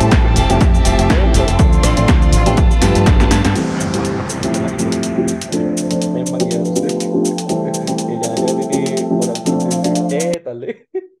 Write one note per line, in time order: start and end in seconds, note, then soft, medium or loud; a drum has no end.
0.00 0.08 A2 medium
0.00 0.21 G3 medium
0.00 0.21 A3 medium
0.00 0.11 C4 medium
0.00 0.21 C4 medium
0.00 0.11 E4 medium
0.00 0.21 E4 medium
0.00 1.57 G4 medium
0.00 0.12 A4 medium
0.00 0.21 A4 medium
0.00 0.35 C5 medium
0.00 1.56 A5 medium
0.00 closed hi-hat medium
0.00 shaker soft
0.11 0.37 A1 medium
0.11 0.35 G3 medium
0.11 0.35 C4 medium
0.11 0.36 E4 medium
0.11 0.36 A4 loud
0.11 kick loud
0.11 snare loud
0.11 closed hi-hat medium
0.11 shaker soft
0.36 0.46 F1 loud
0.36 0.74 G3 medium
0.36 0.75 C4 medium
0.36 0.74 E4 medium
0.36 0.72 A4 loud
0.36 1.58 E5 medium
0.36 open hi-hat medium
0.36 shaker medium
0.49 0.58 F1 loud
0.49 0.70 F3 medium
0.49 0.70 A3 medium
0.49 0.70 C4 medium
0.49 0.71 E4 medium
0.49 0.71 G4 loud
0.49 closed hi-hat medium
0.49 shaker soft
0.61 0.79 F2 loud
0.61 kick loud
0.61 snare medium
0.61 closed hi-hat medium
0.61 shaker soft
0.74 0.84 C4 medium
0.74 0.85 E4 medium
0.74 0.85 A4 medium
0.74 shaker soft
0.85 0.95 F1 loud
0.85 1.20 F3 medium
0.85 1.08 G3 medium
0.85 1.20 A3 medium
0.85 1.20 C4 medium
0.85 1.09 C4 medium
0.85 1.20 E4 medium
0.85 1.09 E4 medium
0.85 1.21 G4 loud
0.85 1.10 A4 medium
0.85 open hi-hat loud
0.85 shaker medium
0.99 1.07 F1 medium
0.99 closed hi-hat medium
0.99 shaker soft
1.09 1.32 G3 medium
1.09 1.33 C4 loud
1.09 1.34 E4 medium
1.09 1.35 A4 loud
1.09 kick loud
1.09 snare loud
1.09 closed hi-hat medium
1.09 shaker soft
1.23 1.35 F3 medium
1.23 1.35 A3 medium
1.23 1.35 C4 medium
1.23 1.36 E4 medium
1.23 1.36 G4 loud
1.34 1.44 F1 loud
1.34 1.48 G3 medium
1.34 1.48 C4 medium
1.34 1.48 E4 medium
1.34 1.46 A4 medium
1.34 open hi-hat medium
1.34 shaker medium
1.47 1.56 F1 medium
1.47 1.58 C4 soft
1.47 1.59 E4 medium
1.47 1.59 A4 medium
1.47 closed hi-hat medium
1.47 shaker soft
1.59 1.78 D2 loud
1.59 1.82 F3 medium
1.59 1.94 F3 medium
1.59 1.94 A3 medium
1.59 1.94 C4 medium
1.59 1.83 C4 medium
1.59 1.94 D4 medium
1.59 1.83 D4 medium
1.59 3.54 F4 medium
1.59 1.94 A4 loud
1.59 1.84 A4 medium
1.59 2.56 D5 medium
1.59 2.56 C6 medium
1.59 kick loud
1.59 closed hi-hat medium
1.59 shaker soft
1.73 shaker soft
1.83 1.93 A1 medium
1.83 2.06 F3 medium
1.83 2.07 C4 medium
1.83 2.08 D4 medium
1.83 2.08 A4 medium
1.83 cross-stick medium
1.83 open hi-hat loud
1.83 shaker medium
1.97 2.05 A1 medium
1.97 2.18 F3 medium
1.97 2.18 A3 medium
1.97 2.18 C4 medium
1.97 2.18 D4 medium
1.97 2.18 A4 medium
1.97 closed hi-hat medium
1.97 shaker soft
2.08 2.46 F3 medium
2.08 2.46 C4 medium
2.08 2.46 D4 loud
2.08 2.45 A4 medium
2.08 kick loud
2.08 snare loud
2.08 closed hi-hat medium
2.08 shaker soft
2.22 shaker soft
2.33 2.43 A1 loud
2.33 open hi-hat medium
2.33 shaker medium
2.46 2.59 A1 loud
2.46 2.67 F3 medium
2.46 2.67 A3 medium
2.46 2.67 B3 medium
2.46 2.57 C4 medium
2.46 2.67 D4 medium
2.46 2.57 D4 medium
2.46 2.67 G4 loud
2.46 2.57 A4 medium
2.46 closed hi-hat medium
2.46 shaker soft
2.57 2.67 G1 medium
2.57 2.71 F3 medium
2.57 2.71 B3 medium
2.57 2.71 D4 medium
2.57 2.69 A4 medium
2.57 3.55 B4 medium
2.57 3.55 A5 medium
2.57 kick loud
2.57 closed hi-hat medium
2.57 shaker soft
2.71 2.81 B3 medium
2.71 2.82 D4 medium
2.71 2.82 A4 medium
2.71 shaker soft
2.81 2.92 G2 medium
2.81 3.05 F3 medium
2.81 3.17 F3 medium
2.81 3.17 A3 medium
2.81 3.17 B3 medium
2.81 3.06 B3 medium
2.81 3.17 D4 medium
2.81 3.06 D4 medium
2.81 3.17 G4 loud
2.81 3.07 A4 medium
2.81 snare medium
2.81 open hi-hat loud
2.81 shaker medium
2.95 3.04 G2 medium
2.95 closed hi-hat medium
2.95 shaker soft
3.06 3.25 G1 medium
3.06 3.29 F3 medium
3.06 3.30 B3 loud
3.06 3.31 D4 loud
3.06 3.32 A4 loud
3.06 kick loud
3.06 snare medium
3.06 closed hi-hat medium
3.06 shaker soft
3.20 3.32 F3 medium
3.20 3.32 A3 medium
3.20 3.32 B3 medium
3.20 3.32 D4 medium
3.20 3.33 G4 loud
3.20 snare medium
3.20 shaker soft
3.31 3.41 G2 medium
3.31 3.45 F3 medium
3.31 3.45 B3 medium
3.31 3.44 D4 medium
3.31 3.43 A4 medium
3.31 snare loud
3.31 open hi-hat medium
3.31 shaker medium
3.44 3.53 G2 loud
3.44 3.56 B3 soft
3.44 3.56 D4 medium
3.44 3.56 A4 medium
3.44 snare medium
3.44 closed hi-hat medium
3.44 shaker soft
3.55 3.91 E3 medium
3.55 4.29 G3 medium
3.55 3.91 G3 medium
3.55 3.91 A3 medium
3.55 4.31 C4 medium
3.55 3.91 C4 medium
3.55 4.29 E4 medium
3.55 5.50 G4 medium
3.55 3.91 G4 medium
3.55 4.28 A4 medium
3.55 4.29 C5 medium
3.55 5.51 A5 medium
3.55 closed hi-hat soft
3.55 downlifter medium
3.55 shaker soft
3.80 shaker medium
3.94 4.15 E3 medium
3.94 4.15 G3 medium
3.94 4.15 A3 medium
3.94 4.15 C4 medium
3.94 4.15 G4 medium
3.94 closed hi-hat medium
3.94 shaker soft
4.05 closed hi-hat soft
4.05 shaker soft
4.29 5.51 G3 medium
4.29 5.52 C4 medium
4.29 5.53 E4 medium
4.29 5.55 A4 medium
4.29 5.51 E5 medium
4.29 shaker medium
4.43 4.64 F3 medium
4.43 4.64 A3 medium
4.43 4.64 C4 medium
4.43 4.64 E4 medium
4.43 4.64 G4 medium
4.43 closed hi-hat medium
4.43 shaker soft
4.54 closed hi-hat soft
4.54 shaker soft
4.68 shaker soft
4.79 5.14 F3 medium
4.79 5.14 A3 medium
4.79 5.14 C4 medium
4.79 5.14 E4 medium
4.79 5.14 G4 medium
4.79 shaker medium
4.92 closed hi-hat medium
4.92 shaker soft
5.03 closed hi-hat medium
5.03 shaker soft
5.17 5.29 F3 medium
5.17 5.29 A3 medium
5.17 5.29 C4 medium
5.17 5.29 E4 medium
5.17 5.29 G4 medium
5.28 shaker medium
5.41 closed hi-hat medium
5.41 shaker soft
5.51 6.48 F3 medium
5.51 5.87 F3 medium
5.51 5.88 A3 medium
5.51 5.88 C4 medium
5.51 6.51 C4 medium
5.51 6.50 D4 medium
5.51 5.88 D4 medium
5.51 6.51 D4 medium
5.51 5.88 A4 medium
5.51 6.53 A4 medium
5.51 6.50 C5 medium
5.51 closed hi-hat soft
5.51 shaker soft
5.77 shaker medium
5.90 6.11 F3 medium
5.90 6.11 A3 medium
5.90 6.11 C4 medium
5.90 6.12 D4 medium
5.90 6.12 A4 medium
5.90 closed hi-hat medium
5.90 shaker soft
6.02 closed hi-hat soft
6.02 shaker soft
6.26 shaker medium
6.39 6.60 F3 medium
6.39 6.61 A3 medium
6.39 6.61 B3 medium
6.39 6.61 D4 medium
6.39 6.61 G4 loud
6.39 closed hi-hat medium
6.39 shaker soft
6.50 7.48 F3 medium
6.50 7.49 B3 medium
6.50 7.49 D4 medium
6.50 7.48 F4 medium
6.50 9.43 A4 medium
6.50 7.50 A4 medium
6.50 7.48 B4 medium
6.50 9.43 G5 medium
6.50 closed hi-hat soft
6.50 shaker soft
6.65 shaker soft
6.75 7.10 F3 medium
6.75 7.10 A3 medium
6.75 7.10 B3 medium
6.75 7.11 D4 medium
6.75 7.11 G4 medium
6.75 shaker medium
6.89 closed hi-hat medium
6.89 shaker soft
7.00 closed hi-hat soft
7.00 shaker soft
7.13 7.25 F3 medium
7.13 7.26 A3 medium
7.13 7.26 B3 medium
7.13 7.26 D4 medium
7.13 7.26 G4 medium
7.25 shaker medium
7.38 closed hi-hat medium
7.38 shaker soft
7.49 7.84 E3 medium
7.49 8.23 G3 medium
7.49 7.84 G3 medium
7.49 7.84 A3 medium
7.49 8.22 C4 medium
7.49 8.24 C4 medium
7.49 7.84 C4 medium
7.49 8.22 E4 medium
7.49 7.85 G4 loud
7.49 8.21 A4 medium
7.49 closed hi-hat soft
7.49 shaker soft
7.74 shaker medium
7.87 8.08 E3 medium
7.87 8.08 G3 medium
7.87 8.08 A3 medium
7.87 8.08 C4 medium
7.87 8.08 G4 medium
7.87 closed hi-hat medium
7.87 shaker soft
7.98 closed hi-hat soft
7.98 shaker soft
8.22 9.44 G3 medium
8.22 9.45 C4 medium
8.22 9.46 E4 medium
8.22 9.48 A4 medium
8.22 9.45 E5 medium
8.22 shaker medium
8.36 8.57 F3 medium
8.36 8.57 A3 medium
8.36 8.57 C4 medium
8.36 8.57 E4 medium
8.36 8.58 G4 loud
8.36 closed hi-hat medium
8.36 shaker soft
8.48 closed hi-hat soft
8.48 shaker soft
8.62 shaker soft
8.72 9.07 F3 medium
8.72 9.07 A3 medium
8.72 9.07 C4 medium
8.72 9.07 E4 medium
8.72 9.07 G4 medium
8.72 shaker medium
8.86 closed hi-hat medium
8.86 shaker soft
8.97 closed hi-hat soft
8.97 shaker soft
9.10 9.22 F3 medium
9.10 9.22 A3 medium
9.10 9.22 C4 medium
9.10 9.22 E4 medium
9.10 9.23 G4 medium
9.22 shaker medium
9.35 closed hi-hat medium
9.35 shaker soft
9.45 10.34 F3 medium
9.45 9.81 F3 medium
9.45 9.81 A3 medium
9.45 9.81 C4 medium
9.45 10.34 C4 medium
9.45 10.34 D4 medium
9.45 9.81 D4 medium
9.45 10.34 D4 medium
9.45 9.81 A4 medium
9.45 10.34 A4 medium
9.45 10.34 C5 medium
9.45 10.34 F5 medium
9.45 closed hi-hat soft
9.45 shaker soft
9.60 shaker soft
9.71 shaker medium
9.84 10.05 F3 medium
9.84 10.05 A3 medium
9.84 10.05 C4 medium
9.84 10.05 D4 medium
9.84 10.05 A4 medium
9.84 closed hi-hat medium
9.84 shaker soft
9.95 closed hi-hat soft
9.95 shaker soft
10.09 shaker soft
10.20 shaker medium